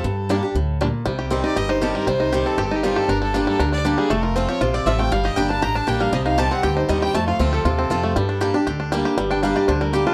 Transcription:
<<
  \new Staff \with { instrumentName = "Resonator guitar played with a steel bar" } { \time 4/4 \key g \minor \tempo 4 = 236 a'4 r2. | r1 | r1 | r1 |
r2 c''8 d''8 e''8 g''8 | f''8 ees''8 g''8 a''8 bes''8 a''8 g''8 f''8 | ees''8 f''8 a''8 fis''8 g''8 r8 ees''8 g''8 | a''8 f''8 c''8 a'8 a'2~ |
a'4 r2. | r8 g''8 f''8 d''8 c''8 bes'8 g'8 f'8 | }
  \new Staff \with { instrumentName = "Fiddle" } { \time 4/4 \key g \minor a'4 r2. | r4. d''8 ees''8 c''8 a'8 bes'8 | c''4. a'8 \tuplet 3/2 { g'8 a'8 g'8 } f'8 a'8 | bes'8 a'8 f'8 a'8 bes'8 d''8 r8 aes'8 |
a'8 bes'8 c''8 cis''8 c''8 d''8 e''8 g''8 | f''8 ees''8 g''8 a''8 bes''8 a''8 g''8 f''8 | ees''8 f''8 a''8 fis''8 g''8 c''8 ees''8 g''8 | a''8 f''8 c''8 a'8 a'2~ |
a'4 r2. | r1 | }
  \new Staff \with { instrumentName = "Five-string banjo" } { \time 4/4 \key g \minor r4 <g d'>8 r4. <g d'>8 r8 | g8 g'8 c'8 ees'8 g'8 ees'8 g'8 g8 | g8 ees'8 g'8 c'8 g'8 ees'8 g8 g'8 | d'8 g8 d'8 g8 d'8 d'8 d'8 g8 |
a8 f'8 c'8 g'8 f'8 c'8 f'8 a8 | g8 g'8 d'8 d'8 g'8 d'8 g'8 g8 | g8 ees'8 g'8 c'8 g'8 ees'8 g8 g'8 | a8 f'8 c'8 g'8 f'8 c'8 f'8 a8 |
g8 d'8 g'8 d'8 g'8 d'8 g8 g'8 | g8 d'8 g8 g'8 d'8 g8 g'8 d'8 | }
  \new Staff \with { instrumentName = "Steel-string acoustic guitar" } { \time 4/4 \key g \minor << { r4 <g bes d' g'>8 <d' g'>8 r2 | r4 <ees g c' g'>8 <c' g'>8 r4 <ees g c' g'>4 | r4 <ees g c' g'>4 r4 <ees g c' g'>4 | r4 <g bes d' g'>4 r4 <g bes d' g'>4 |
r4 <f a c' f'>8 <c' f'>8 r4 <f a c' f'>8 <c' f'>8 | r4 <g bes d' g'>4 r4 <g bes d' g'>4 | r4 <ees g c' g'>4 r4 <ees g c' g'>4 | r4 <f a c' f'>4 r4 <f a c' f'>4 |
r4 <g bes d' g'>8 <d' g'>8 r4 <g bes d' g'>4 | r4 <g bes d' g'>4 r4 <g bes d' g'>4 | } \\ { g,2 a,4 bes,4 | c2 g,2 | c2 g,2 | g,2 d2 |
f,2 c2 | g,2 d2 | c2 g,2 | f,2 c2 |
g,2 d2 | g,2 d2 | } >> }
  \new Staff \with { instrumentName = "Upright bass" } { \clef bass \time 4/4 \key g \minor g,2 d,2 | c,2 g,,2 | c,2 g,,2 | g,,2 d,2 |
f,,2 bes,,4 a,,4 | g,,4 g,,4 a,,4 bes,,4 | c,2 d,4 ees,4 | f,4 d,4 ees,4 f,4 |
g,2 d,2 | g,,2 d,2 | }
>>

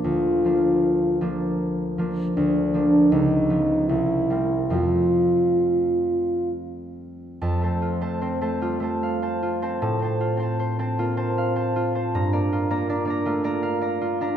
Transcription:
<<
  \new Staff \with { instrumentName = "Harp" } { \time 3/4 \key bes \major \tempo 4 = 77 r2. | \key f \major r2. | r2. | a''16 <c'' a''>16 f'16 <c'' a''>16 c''16 <c'' a''>16 f'16 <c'' a''>16 f''16 <c'' a''>16 f'16 <c'' a''>16 |
a''16 <c'' a''>16 f'16 <c'' a''>16 c''16 <c'' a''>16 f'16 <c'' a''>16 f''16 <c'' a''>16 f'16 <c'' a''>16 | bes''16 <d'' bes''>16 f'16 <d'' bes''>16 d''16 <d'' bes''>16 f'16 <d'' bes''>16 f''16 <d'' bes''>16 f'16 <d'' bes''>16 | }
  \new Staff \with { instrumentName = "Harp" } { \time 3/4 \key bes \major <d, f bes d'>8 <f bes d'>4 <f bes d'>4 <f bes d'>8 | \key f \major d,8 <f bes d'>8 des,8 <f ces'>8 c,8 <g bes c'>8 | <f, f a c'>2. | f,16 a8 a16 c'16 a16 g16 a4 c'16 |
a,16 c'8 c'8 c'16 bes16 c'4~ c'16 | g,16 bes8 bes16 d'16 bes16 a16 bes4 d'16 | }
  \new Staff \with { instrumentName = "French horn" } { \time 3/4 \key bes \major f'4. r4. | \key f \major d'4 ees'4 e'4 | f'2 r4 | r2. |
r2. | r2. | }
>>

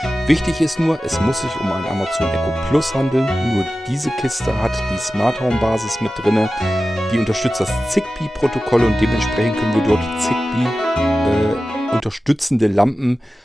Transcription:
<<
  \new Staff \with { instrumentName = "Violin" } { \time 3/4 \key b \major \tempo 4 = 165 dis''2 dis''8 cis''8 | b'2 fis''8 e''8 | cis''4. b'8 cis''8 e''8 | fis''4. r8 gis''8 fis''8 |
dis''2 dis''8 cis''8 | b'2 gis''8 fis''16 gis''16 | e''8 dis''8 cis''8 dis''8 e''8 fis''8 | b'2 gis'8 fis'8 |
dis'2 dis'8 cis'8 | b2 fis'8 e'8 | cis'4. b8 cis'8 e'8 | }
  \new Staff \with { instrumentName = "Cavaquinho" } { \time 3/4 \key b \major <fis' b' dis'' fis''>4 <fis' b' dis'' fis''>4 <fis' b' dis'' fis''>4 | <e' gis' b' e''>4 <e' gis' b' e''>8 <gis' b' e''>8 <e' gis' b' e''>8 <gis' b' e''>8 | <e' gis' cis'' e''>4 <e' gis' cis'' e''>8 <gis' cis'' e''>8 <e' gis' cis'' e''>4 | <fis' ais' cis'' fis''>4 <fis' ais' cis'' fis''>4 <fis' ais' cis'' fis''>8 <ais' cis'' fis''>8 |
<fis' a' b' dis''>4 <fis' a' b' dis''>8 <a' b' dis''>8 <fis' a' b' dis''>4 | <gis' b' cis'' eis''>4 <gis' b' cis'' eis''>8 <b' cis'' eis''>8 <gis' b' cis'' eis''>8 <b' cis'' eis''>8 | <fis' ais' cis'' e''>4 <fis' ais' cis'' e''>4 <fis' ais' cis'' e''>8 <ais' cis'' e''>8 | <dis' b' dis'' fis''>4 <dis' b' dis'' fis''>4 <dis' b' dis'' fis''>8 <b' dis'' fis''>8 |
<dis' b' dis'' fis''>4 <dis' b' dis'' fis''>4 <dis' b' dis'' fis''>4 | <e' gis' b' e''>4 <e' gis' b' e''>4 <e' gis' b' e''>8 <gis' b' e''>8 | <e' gis' cis'' e''>4 <e' gis' cis'' e''>8 <gis' cis'' e''>8 <e' gis' cis'' e''>8 <gis' cis'' e''>8 | }
  \new Staff \with { instrumentName = "Violin section" } { \time 3/4 \key b \major << { r2. | r2. | r2. | r2. |
r2. | r2. | r2. | r2. |
<fis' dis''>2. | <e' gis'>2.~ | <e' gis'>2. | } \\ { r2. | r2. | r2. | r2. |
r2. | r2. | r2. | r2. |
b2.~ | b2. | cis'2. | } >> }
  \new Staff \with { instrumentName = "Fretless electric bass" } { \clef bass \time 3/4 \key b \major b,,2 r4 | e,8 r2 r8 | e,2 r4 | fis,8 r2 r8 |
b,,2 r4 | cis,8 r2 r8 | fis,2 r4 | b,,8 r2 r8 |
b,,2 r4 | e,8 r2 r8 | e,2 r4 | }
>>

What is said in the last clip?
Wichtig ist nur, es muss sich um ein Amazon Echo Plus handeln. Nur diese Kiste hat die Smart Home Basis mit drinne. Die unterstützt das Zigbee-Protokoll und dementsprechend können wir dort Zigbee äh, unterstützende Lampen